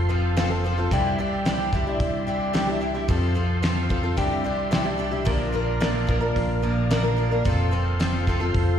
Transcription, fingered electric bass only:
0.00 0.87 F1 medium
0.91 1.96 C2 medium
2.00 3.05 C2 medium
3.09 4.14 F2 medium
4.17 5.23 C2 medium
5.27 6.32 A#1 medium
6.36 7.41 A#1 medium
7.45 8.50 F1 medium
8.55 8.79 F1 medium

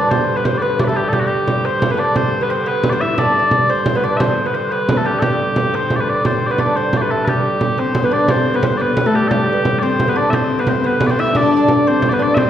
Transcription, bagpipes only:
0.00 0.11 D5 medium
0.11 0.36 C5 medium
0.36 0.45 B4 medium
0.45 0.58 C5 medium
0.58 0.80 B4 medium
0.58 0.62 D5 medium
0.80 0.84 D5 soft
0.84 0.96 A4 medium
0.84 0.88 B4 soft
0.96 1.08 G4 medium
1.08 1.13 A4 medium
1.13 1.20 G4 medium
1.20 1.27 F#4 medium
1.27 1.65 G4 medium
1.65 1.91 C5 medium
1.91 1.95 B4 medium
1.91 1.99 B4 medium
1.99 2.17 D5 medium
2.17 2.42 C5 loud
2.42 2.50 B4 medium
2.50 2.68 C5 medium
2.68 2.90 B4 loud
2.90 3.01 C5 medium
2.90 2.93 D5 medium
3.01 3.18 E5 loud
3.18 3.70 D5 medium
3.70 3.96 C5 medium
3.96 4.04 B4 medium
4.04 4.17 D5 medium
4.17 4.46 C5 medium
4.17 4.20 E5 medium
4.46 4.54 B4 medium
4.54 4.71 C5 medium
4.71 4.98 B4 loud
4.98 5.06 A4 medium
5.06 5.19 G4 medium
5.19 5.75 G4 medium
5.19 5.22 A4 medium
5.75 5.96 C5 medium
5.96 6.09 B4 medium
5.96 6.00 D5 medium
6.09 6.27 D5 medium
6.27 6.47 C5 medium
6.47 6.51 D5 medium
6.51 6.59 B4 medium
6.59 6.76 D5 medium
6.76 6.97 C5 medium
6.97 7.02 D5 medium
7.01 7.11 B4 medium
7.11 7.25 A4 medium
7.25 7.79 G4 medium
7.25 7.29 B4 medium
7.79 8.05 C5 medium
8.05 8.13 B4 medium
8.13 8.31 D5 medium
8.31 8.55 C5 medium
8.55 8.64 B4 medium
8.64 8.78 C5 medium
8.78 9.07 B4 medium
8.78 8.81 D5 medium
9.07 9.15 A4 medium
9.15 9.28 G4 medium
9.28 9.79 G4 medium
9.28 9.31 A4 medium
9.79 10.09 C5 loud
9.79 9.83 D5 loud
10.09 10.17 B4 medium
10.17 10.30 D5 medium
10.30 10.34 E5 loud
10.34 10.60 C5 loud
10.60 10.68 B4 medium
10.68 10.86 C5 medium
10.86 11.07 B4 loud
11.07 11.11 D5 loud
11.11 11.20 C5 loud
11.20 11.36 E5 loud
11.36 11.88 D5 loud
11.88 12.09 C5 loud
12.09 12.23 B4 medium
12.09 12.13 D5 medium
12.23 12.34 D5 loud
12.34 12.50 C5 loud
12.34 12.38 E5 loud

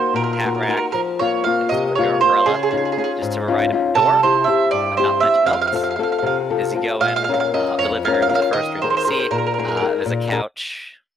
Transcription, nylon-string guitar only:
0.00 0.33 A#3 soft
0.00 0.33 D#4 soft
0.00 0.33 F#4 soft
0.14 0.65 A#2 medium
0.44 0.67 A#3 soft
0.44 0.67 D#4 soft
0.44 0.68 F#4 medium
0.68 0.88 A#3 soft
0.68 0.88 D#4 soft
0.68 0.88 F#4 medium
0.94 1.44 F3 medium
1.20 1.45 A#3 soft
1.20 1.45 C4 soft
1.20 1.45 F4 soft
1.46 1.87 A#3 medium
1.46 1.87 C4 soft
1.46 1.87 F4 medium
1.71 2.21 C3 medium
1.98 2.21 A#3 medium
1.98 2.22 C4 soft
1.98 2.22 F4 medium
2.22 2.41 A#3 medium
2.22 2.42 C4 soft
2.22 2.42 F4 soft
2.47 2.96 C#3 medium
2.72 2.96 C#4 soft
2.72 2.96 D#4 soft
2.72 2.97 F4 medium
2.97 3.38 C#4 soft
2.97 3.38 D#4 soft
2.97 3.39 F4 soft
3.22 3.71 G#2 medium
3.48 3.71 C#4 medium
3.48 3.71 D#4 medium
3.48 3.72 F4 medium
3.72 3.92 C#4 soft
3.72 3.92 D#4 soft
3.72 3.92 F4 medium
3.96 4.46 C3 medium
4.23 4.46 C4 medium
4.23 4.47 E4 soft
4.23 4.47 G4 medium
4.47 4.88 C4 soft
4.47 4.89 E4 soft
4.47 4.89 G4 soft
4.72 5.22 G2 medium
4.98 5.21 C4 medium
4.98 5.22 E4 soft
4.98 5.22 G4 medium
5.23 5.42 C4 soft
5.23 5.43 E4 soft
5.23 5.43 G4 soft
5.46 5.97 F2 medium
5.72 5.97 C4 soft
5.72 5.97 F4 soft
5.72 5.98 A4 medium
5.98 6.40 C4 soft
5.98 6.40 F4 soft
5.98 6.41 A4 medium
6.22 6.73 C3 medium
6.50 6.74 C4 soft
6.50 6.74 F4 soft
6.50 6.75 A4 medium
6.75 6.95 C4 soft
6.75 6.95 F4 soft
6.75 6.96 A4 soft
7.01 7.51 A#2 medium
7.29 7.53 C#4 soft
7.29 7.53 F4 soft
7.29 7.53 A#4 soft
7.54 7.95 C#4 soft
7.54 7.96 F4 soft
7.54 7.95 A#4 soft
7.78 8.28 F2 medium
8.07 8.29 C#4 medium
8.07 8.29 F4 soft
8.07 8.30 A#4 medium
8.30 8.50 C#4 soft
8.30 8.49 F4 soft
8.30 8.50 A#4 medium
8.54 9.04 D#3 medium
8.83 9.05 D#4 soft
8.83 9.06 G#4 soft
8.83 9.06 A#4 medium
9.06 9.47 D#4 soft
9.06 9.47 G#4 soft
9.06 9.47 A#4 medium
9.31 9.79 A#2 medium
9.58 9.80 D#4 soft
9.58 9.81 G#4 medium
9.58 9.81 A#4 medium
9.81 10.00 D#4 soft
9.81 10.00 G#4 soft
9.81 10.00 A#4 medium
10.05 10.43 A#2 medium
10.31 10.43 D4 medium
10.31 10.43 G#4 soft
10.31 10.43 A#4 medium

